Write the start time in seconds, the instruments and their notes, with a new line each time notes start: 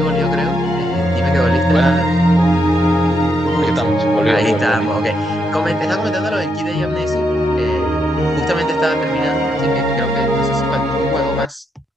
Already playing: cello section C#2, harp C#3 F3 A#3 A#4, viola section C#4 A#4, clarinet A#4, violin section F5 A#5
0.19 clarinet F4, violin section G#5
0.58 harp A#4
0.62 violin section F#5
0.94 harp F2, cello section F2, viola section D#4 A#4, clarinet C#5, violin section A#5
0.98 violin section F5
1.30 harp C3, violin section A#5
1.65 harp F4
2.00 harp A#4, clarinet C5
2.37 harp F2, clarinet G#4, violin section G#5
2.72 harp C3
3.08 harp F4, violin section A#5
3.45 harp A#4, clarinet A#4, violin section C6
3.81 harp G#2, cello section G#2, clarinet C#5, violin section D#5 G#5
4.19 harp D#3
4.56 harp D#4, clarinet C5
4.91 harp G#4
5.28 harp G#2
5.65 harp D#3
6.01 harp D#4
6.37 harp G#4
6.73 cello section D#2, harp D#3, viola section C#4 A#4, clarinet F#4, violin section A#5
7.10 harp A#3
7.45 harp D#4
7.79 clarinet G#4, harp A#4
8.16 harp D#3, clarinet A#4, violin section F#5
8.50 harp A#3, violin section A#5
8.85 harp D#4, clarinet C5, violin section G#5
9.20 harp A#4, violin section F#5
9.57 cello section C#2, harp C#3, clarinet A#4, violin section F5
9.93 harp A#3
10.27 clarinet G#4, violin section F5, harp F5
10.63 harp A#4, violin section C#5
10.96 harp C#3, clarinet A#4
11.33 harp A#3